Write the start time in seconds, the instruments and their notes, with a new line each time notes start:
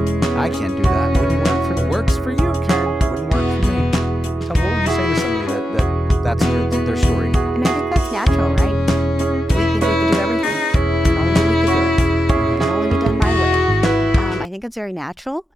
Already playing: picked electric bass E1, felt piano E3 C#4 E4 G#4 B4, cello G#3
0.07 closed hi-hat
0.22 cello B3, felt piano C#4 E4 G#4, snare, clap, closed hi-hat
0.54 felt piano C#4 E4 G#4, cello C#4, closed hi-hat
0.69 closed hi-hat
0.84 picked electric bass E1, felt piano E3 C#4 E4 F#4, kick, closed hi-hat
1.15 felt piano C#4 E4 B4, kick, closed hi-hat
1.30 picked electric bass E1, closed hi-hat
1.45 felt piano C#4 E4 F#4, snare, clap, closed hi-hat
1.76 picked electric bass E1, felt piano C#4 E4 B4, closed hi-hat
1.92 closed hi-hat
2.07 felt piano C#4 E4 G#4, kick, closed hi-hat
2.38 picked electric bass E1, felt piano C#4 E4 G#4 G#5, kick, closed hi-hat
2.54 closed hi-hat
2.69 felt piano C#4 E4 G#4 F#5, snare, clap, closed hi-hat
2.86 felt piano G#5
3.01 felt piano C#4 E4 G#4 E5, kick, closed hi-hat
3.16 closed hi-hat
3.31 picked electric bass E1, felt piano E3 E4 F#4 G#4, cello B3, kick, crash
3.62 cello B3, felt piano E4 F#4 G#4, kick, closed hi-hat
3.78 picked electric bass E1
3.93 picked electric bass E1, felt piano E4 F#4 G#4, snare, clap, closed hi-hat
4.24 felt piano E4 F#4 G#4, closed hi-hat
4.40 snare
4.55 picked electric bass E1, cello D#4, felt piano E4 F#4 B4, kick, closed hi-hat
4.86 cello E4, felt piano E4 F#4 G#4, closed hi-hat
5.17 felt piano E4 F#4 B4, snare, clap, closed hi-hat
5.47 cello C#4, felt piano E4 F#4 B4, closed hi-hat
5.78 picked electric bass E1, felt piano E3 E4 F#4 G#4, kick, closed hi-hat
6.09 felt piano E4 F#4 G#4, kick, closed hi-hat
6.26 picked electric bass E1
6.40 picked electric bass E1, cello B3, felt piano E4 F#4 G#4, snare, clap, closed hi-hat
6.71 cello B3, felt piano E4 F#4 B4, closed hi-hat
7.03 picked electric bass E1, felt piano E4 F#4 G#4, kick, closed hi-hat
7.34 felt piano E4 F#4 G#4, kick, closed hi-hat
7.65 felt piano E4 F#4 G#4, snare, clap, closed hi-hat
7.96 felt piano E4 F#4 G#4, kick, open hi-hat
8.26 picked electric bass E1, felt piano E3 C#4 E4 G#4, cello C#4, kick, closed hi-hat
8.58 felt piano C#4 E4 G#4, cello C#4, kick, closed hi-hat
8.73 picked electric bass E1
8.88 picked electric bass E1, felt piano C#4 E4 G#4, snare, clap, closed hi-hat
9.19 felt piano C#4 E4 G#4, closed hi-hat
9.49 picked electric bass E1, felt piano C#4 E4 B4, cello E4, kick, closed hi-hat
9.81 felt piano C#4 E4 B4, cello E4, closed hi-hat
10.12 felt piano C#4 E4 B4, snare, clap, closed hi-hat
10.43 felt piano C#4 E4 G#4, cello D#4, open hi-hat
10.74 picked electric bass E1, felt piano E3 C#4 E4 G#4, cello E4, kick, closed hi-hat
11.05 felt piano C#4 E4 G#4, kick, closed hi-hat
11.21 picked electric bass E1
11.35 picked electric bass E1, felt piano C#4 E4 G#4, snare, clap, closed hi-hat
11.67 felt piano C#4 E4 F#4, closed hi-hat
11.98 picked electric bass E1, felt piano C#4 E4 G#4, kick, closed hi-hat
12.29 felt piano C#4 E4 G#4, kick, closed hi-hat
12.60 felt piano C#4 E4 G#4, cello C#4, snare
12.90 felt piano C#4 E4 G#4, mid tom
13.06 floor tom
13.22 picked electric bass E1, felt piano E3 E4 F#4 G#4, cello F#4, kick, crash
13.53 felt piano E4 F#4 G#4, ride
13.68 picked electric bass G#1
13.83 felt piano E4 F#4 B4, cello E4, snare, clap, ride
14.14 felt piano E4 F#4 G#4, kick, ride
14.30 snare